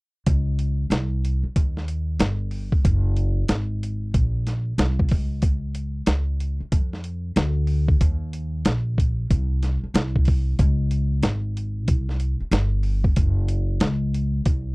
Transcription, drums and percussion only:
0.26 kick, closed hi-hat
0.59 closed hi-hat
0.91 snare, closed hi-hat
1.25 closed hi-hat
1.56 kick, closed hi-hat
1.77 snare
1.88 closed hi-hat
2.20 snare, closed hi-hat
2.51 open hi-hat
2.72 kick
2.85 kick, closed hi-hat
3.17 closed hi-hat
3.48 snare, closed hi-hat
3.83 closed hi-hat
4.14 kick, closed hi-hat
4.47 snare, closed hi-hat
4.78 snare, closed hi-hat
4.99 kick
5.09 kick, open hi-hat
5.42 kick, closed hi-hat
5.75 closed hi-hat
6.06 snare, closed hi-hat
6.40 closed hi-hat
6.72 kick, closed hi-hat
6.93 snare
7.04 closed hi-hat
7.36 snare, closed hi-hat
7.67 open hi-hat
7.88 kick
8.01 kick, closed hi-hat
8.33 closed hi-hat
8.65 snare, closed hi-hat
8.98 kick, closed hi-hat
9.31 kick, closed hi-hat
9.63 snare, closed hi-hat
9.95 snare, closed hi-hat
10.16 kick
10.25 kick, open hi-hat
10.59 kick, closed hi-hat
10.91 closed hi-hat
11.23 snare, closed hi-hat
11.57 closed hi-hat
11.88 kick, closed hi-hat
12.09 snare
12.20 closed hi-hat
12.52 snare, closed hi-hat
12.83 open hi-hat
13.04 kick
13.16 kick, closed hi-hat
13.48 closed hi-hat
13.80 snare, closed hi-hat
14.14 closed hi-hat
14.46 kick, closed hi-hat

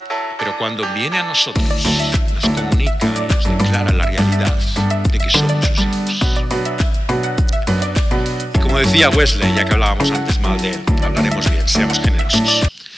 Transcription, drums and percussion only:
1.56 kick, crash, shaker
1.70 closed hi-hat, shaker
1.85 open hi-hat, shaker
1.99 closed hi-hat, shaker
2.14 kick, clap, tambourine, shaker
2.28 closed hi-hat, shaker
2.43 open hi-hat, shaker
2.57 closed hi-hat, shaker
2.72 kick, shaker
2.87 closed hi-hat, shaker
3.01 open hi-hat, shaker
3.16 closed hi-hat, shaker
3.30 kick, clap, tambourine, shaker
3.45 closed hi-hat, shaker
3.60 open hi-hat, shaker
3.74 closed hi-hat, shaker
3.88 kick, shaker
4.03 closed hi-hat, shaker
4.18 open hi-hat, shaker
4.32 closed hi-hat, shaker
4.46 kick, clap, tambourine, shaker
4.61 closed hi-hat, shaker
4.76 open hi-hat, shaker
4.90 closed hi-hat, shaker
5.05 kick, shaker
5.20 closed hi-hat, shaker
5.34 open hi-hat, shaker
5.49 closed hi-hat, shaker
5.63 kick, clap, tambourine, shaker
5.78 closed hi-hat, shaker
5.93 open hi-hat, shaker
6.07 closed hi-hat, shaker
6.22 kick, shaker
6.36 closed hi-hat, shaker
6.51 open hi-hat, shaker
6.65 closed hi-hat, shaker
6.80 kick, clap, tambourine, shaker
6.94 closed hi-hat, shaker
7.09 open hi-hat, shaker
7.23 closed hi-hat, shaker
7.38 kick, shaker
7.53 closed hi-hat, shaker
7.67 open hi-hat, shaker
7.82 closed hi-hat, shaker
7.96 kick, clap, tambourine, shaker
8.11 closed hi-hat, shaker
8.26 open hi-hat, shaker
8.40 closed hi-hat, shaker
8.55 kick, shaker
8.69 closed hi-hat, shaker
8.84 open hi-hat, shaker
8.99 closed hi-hat, shaker
9.13 kick, clap, tambourine, shaker
9.27 closed hi-hat, shaker
9.42 open hi-hat, shaker
9.57 closed hi-hat, shaker
9.71 kick, shaker
9.86 closed hi-hat, shaker
10.00 open hi-hat, shaker
10.15 closed hi-hat, shaker
10.29 kick, clap, tambourine, shaker
10.44 closed hi-hat, shaker
10.59 open hi-hat, shaker
10.73 closed hi-hat, shaker
10.88 kick, shaker
11.02 closed hi-hat, shaker
11.17 open hi-hat, shaker
11.32 closed hi-hat, shaker
11.46 kick, clap, tambourine, shaker
11.60 closed hi-hat, shaker
11.75 open hi-hat, shaker
11.90 closed hi-hat, shaker
12.04 kick, shaker
12.19 closed hi-hat, shaker
12.34 open hi-hat, shaker
12.48 closed hi-hat, shaker
12.62 kick, clap, tambourine, shaker

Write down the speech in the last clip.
pero cuando viene a nosotros, nos comunica y nos declara la realidad de que somos sus hijos. Y como decía Wesley, ya que hablábamos antes mal de él, hablaremos bien, seamos generosos.